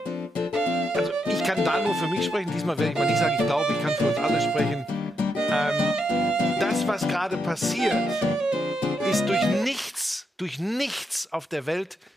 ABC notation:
X:1
M:4/4
L:1/8
Q:"Swing" 1/4=198
K:Fmix
V:1 name="Violin"
z3 f3 d d | e f f2 a3 z | z3 f3 d d- | d e d f4 z |
z3 e2 e2 f- | f6 z2 | [K:Gm] z3 g f e d ^c | c3 d e ^e (3_e ^c =B |]
V:2 name="Steel-string acoustic guitar"
[F,CDA] z [F,CDA] [CDA] [F,CDA] z [F,CDA] z | [F,CEA] z [F,CEA] [CEA] [F,CEA] z [F,CEA] z | [B,,D,F,B,DA] z [B,,D,F,B,DA] [F,B,DA] [B,,D,F,B,DA] z [B,,D,F,B,DA] z | [B,,D,F,B,D_A] z [B,,D,F,B,DA] [F,B,DA] [B,,D,F,B,DA] z [B,,D,F,B,DA] z |
[E,G,B,DG] z [E,G,B,DG] [B,DG] [E,G,B,DG] z [E,G,B,DG] z | [G,,D,F,=B,DG] z [G,,D,F,B,DG] [F,B,DG] [G,,D,F,B,DG] z [G,,D,F,B,DG] z | [K:Gm] [G,,D,F,B,DG] z [G,,D,F,B,DG] [F,B,DG] [G,,D,F,B,DG] z [G,,D,F,B,DG] z | [D,F,CD_A] z [D,F,CDA] [CDA] [^C,^G,=B,^E^G] z [C,G,B,EG] z |]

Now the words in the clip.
also ich kann da nur für mich sprechen, diesmal werde ich mal nicht sagen, ich glaube, ich kann für uns alle sprechen. Ähm, das, was gerade passiert, ist durch nichts, durch nichts auf der Welt